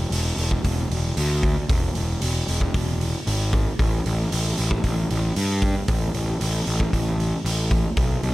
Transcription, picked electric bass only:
0.11 E1
0.37 E1
0.64 E1
0.90 E1
1.17 D2
1.69 E1
1.96 E1
2.22 E1
2.48 E1
2.74 E1
3.27 G#1
3.79 A1
4.06 A1
4.32 A1
4.59 A1
4.84 A1
5.11 A1
5.37 G2
5.88 A1
6.14 A1
6.41 A1
6.67 A1
6.93 A1
7.45 A1
7.97 B1
8.23 B1

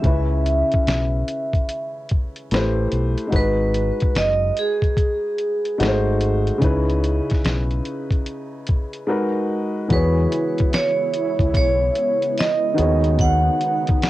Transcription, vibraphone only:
Already playing: E5
3.36 B4
4.18 D#5
4.59 G#4
9.93 B4
10.75 C#5
11.57 C#5
12.39 D#5
13.21 F#5

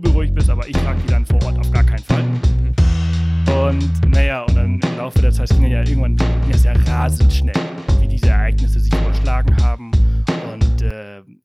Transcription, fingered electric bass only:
0.05 F#1
0.73 E1
1.42 B1
2.10 B2
2.43 B1
2.78 E2
4.48 F#2
5.16 A1
5.50 A#1
6.87 D#2
7.20 C#2
7.88 G1
8.23 G#1
9.93 A1
10.61 A#1

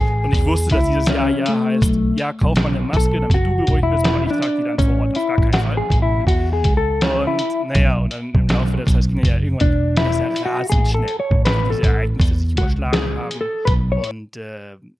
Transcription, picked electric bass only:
Already playing: A1
0.33 E2
0.71 C#2
1.82 B1
2.42 B1
2.94 B1
3.30 F#1
3.68 E1
4.79 A1
5.38 A1
5.91 A1
6.26 E2
6.65 C#2
7.75 B1
8.35 B1
8.87 B1
9.23 F#1
9.61 E1
10.72 A1
11.31 A1
11.83 A1
12.20 E2
12.58 C#2
13.68 B1

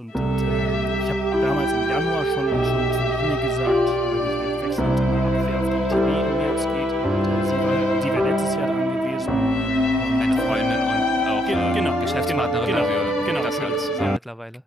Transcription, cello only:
0.15 A4
0.74 G4
1.34 E4
1.92 A4
2.52 G4
3.67 F4
4.22 D4
4.78 E4
5.91 A4
6.49 G4
7.04 F4
7.60 E4
9.27 C4
10.37 D4
10.95 E4
11.53 F4
12.13 A4
12.74 B4
13.38 A4
13.99 G4

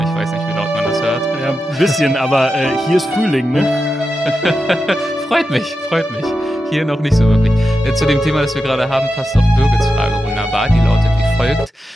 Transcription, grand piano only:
Already playing: E3
0.84 D4 E4 G4
2.64 D4 E4 G4
3.54 D3
4.43 D4 E4 F#4
6.22 D4 E4 F#4
7.12 A3
8.01 G#4 A4 C#5
9.80 G#4 A4 C#5
10.70 E3
11.59 G#4 A4 C#5

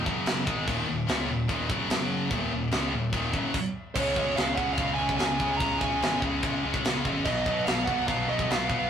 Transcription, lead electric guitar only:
3.95 C#5
4.36 F5
4.56 F#5
4.73 F5
4.94 G#5
5.17 G#5
5.57 A#5
5.79 G#5
7.25 D#5
7.65 F5
7.84 F#5
8.07 F5
8.29 D#5
8.51 F5

